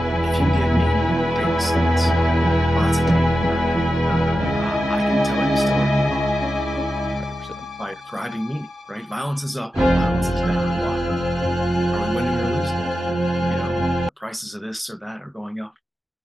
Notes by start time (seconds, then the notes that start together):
Already playing: E1 E2 E4 B4 G#5
0.09 E3
0.43 E2
0.76 E2
1.10 E3
1.43 E3 E6
1.76 E2
2.09 E2
2.43 E3
2.76 E3
3.09 E2
3.42 E2
3.75 E3
4.09 E3 F6
4.42 C#2 C#3 E4 D#5 G#5
4.75 C#3
5.09 C#4 D6
5.42 C#4
5.75 C#3
6.09 C#3 C#6
6.43 C#4
6.76 C#4
9.76 F1 F2 F4 C5 G#5 F6 F#6, taiko, impact
10.10 F2
10.43 F3 E6
10.77 F3
11.09 F2 E6
11.44 F2
11.76 F3
12.09 F3
12.43 F2
12.76 F2
13.10 F3
13.43 F3
13.76 F2